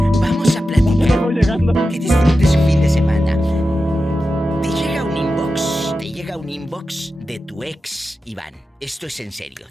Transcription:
Already playing: fingered electric bass G1, tine electric piano F3 A3 B3 E4 D5 B5
0.14 closed hi-hat, muted conga
0.31 muted fingered electric bass stroke, snare
0.45 snare, closed hi-hat, high conga
0.76 fingered electric bass G1, tine electric piano F3 A3 B3 E4, kick, open hi-hat, muted conga
1.09 horn section D3 F3 B3 F4, kick, closed hi-hat
1.41 muted fingered electric bass stroke, kick, closed hi-hat, muted conga, low conga
1.59 fingered electric bass F1
1.75 horn section B2 E3 A3 E4, high conga
2.09 fingered electric bass C#2, horn section D3 F3 B3 F4, high conga
2.27 snare
2.39 fingered electric bass D2, horn section C#3 E3 A3 E4, tine electric piano D3 F#3 E4, muted conga
2.44 tine electric piano C#5, kick, crash

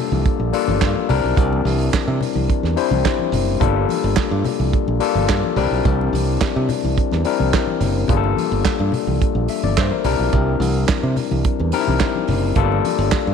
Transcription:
Already playing: tine electric piano G3 A#3 D4 F4 A4
0.12 fingered electric bass C2, high conga
0.26 kick, closed hi-hat, muted conga
0.40 fingered electric bass A#1
0.53 tine electric piano G3 A#3 D4 F4 A4, open hi-hat
0.68 fingered electric bass G1, high conga
0.82 fingered electric bass G2, kick, snare, clap, closed hi-hat
0.95 high conga
1.09 fingered electric bass C2, tine electric piano G3 C4 D4 E4 A#4, open hi-hat, low conga
1.24 fingered electric bass B1
1.37 fingered electric bass C2, kick, closed hi-hat, low conga
1.53 muted conga
1.65 fingered electric bass C2, open hi-hat, high conga
1.93 kick, snare, clap, closed hi-hat, muted conga
2.08 fingered electric bass C3, muted conga
2.21 open hi-hat, low conga
2.35 fingered electric bass C2, high conga
2.49 kick, closed hi-hat, muted conga
2.63 fingered electric bass E2, snare
2.76 tine electric piano G3 C4 D4 E4 C5, open hi-hat
2.91 fingered electric bass C2, high conga
3.05 kick, snare, clap, closed hi-hat
3.19 muted conga, high conga
3.32 fingered electric bass F#1, open hi-hat, low conga
3.60 fingered electric bass G1, tine electric piano G3 A#3 D4 F4 A4, kick, closed hi-hat, muted conga, low conga
3.89 open hi-hat, high conga
4.04 fingered electric bass G1
4.16 kick, snare, clap, closed hi-hat, muted conga
4.31 fingered electric bass G2, muted conga
4.45 open hi-hat, low conga
4.60 fingered electric bass C2, high conga
4.73 kick, closed hi-hat, muted conga
4.88 fingered electric bass A#1, muted conga
5.00 tine electric piano G3 A#3 D4 F4 A4, open hi-hat
5.15 fingered electric bass G1, high conga
5.29 fingered electric bass G2, kick, snare, clap, closed hi-hat
5.44 muted conga, high conga
5.56 fingered electric bass C2, tine electric piano G3 C4 D4 E4 A#4, open hi-hat, low conga
5.71 fingered electric bass B1
5.85 fingered electric bass C2, kick, closed hi-hat, muted conga, low conga
6.01 muted conga
6.13 fingered electric bass C2, open hi-hat, high conga
6.41 kick, snare, clap, closed hi-hat, muted conga
6.56 fingered electric bass C3, muted conga
6.69 open hi-hat, low conga
6.84 fingered electric bass C2, high conga
6.97 kick, closed hi-hat, muted conga
7.11 fingered electric bass E2, snare, muted conga
7.25 tine electric piano G3 C4 D4 E4 A#4, open hi-hat
7.40 fingered electric bass C2, high conga
7.53 kick, snare, clap, closed hi-hat, muted conga
7.67 muted conga, high conga
7.80 fingered electric bass F#1, open hi-hat, low conga
8.08 fingered electric bass G1, tine electric piano G3 A#3 D4 F4 G#4, kick, closed hi-hat, muted conga, low conga
8.17 tine electric piano A4
8.24 muted conga
8.37 open hi-hat, high conga
8.52 fingered electric bass G1
8.65 kick, snare, clap, closed hi-hat, muted conga
8.79 fingered electric bass G2, muted conga
8.92 open hi-hat, low conga
9.07 fingered electric bass C2, high conga
9.21 kick, closed hi-hat, muted conga
9.35 fingered electric bass A#1
9.48 tine electric piano E5, open hi-hat
9.63 fingered electric bass G1, tine electric piano D5, high conga
9.77 fingered electric bass G2, tine electric piano C5, kick, snare, clap
9.91 tine electric piano A#4, muted conga, high conga
10.04 fingered electric bass C2, tine electric piano G3 C4 D4 E4 A#4, open hi-hat, low conga
10.19 fingered electric bass B1
10.33 fingered electric bass C2, kick, closed hi-hat, low conga
10.60 fingered electric bass C2, open hi-hat, high conga
10.88 kick, snare, clap, closed hi-hat, muted conga
11.03 fingered electric bass C3, muted conga
11.16 open hi-hat, low conga
11.31 fingered electric bass C2, high conga
11.45 kick, closed hi-hat, muted conga
11.60 fingered electric bass E2, muted conga
11.72 tine electric piano G3 C4 D4 D#4 A#4, open hi-hat
11.80 tine electric piano E4
11.88 fingered electric bass C2, high conga
12.00 kick, snare, clap, closed hi-hat
12.15 high conga
12.28 fingered electric bass F#1, open hi-hat, low conga
12.56 fingered electric bass G1, tine electric piano G3 A#3 D4 F4 A4, kick, closed hi-hat, low conga
12.72 muted conga
12.85 open hi-hat, high conga
12.99 fingered electric bass G1
13.12 kick, snare, clap, closed hi-hat
13.27 fingered electric bass G2, muted conga

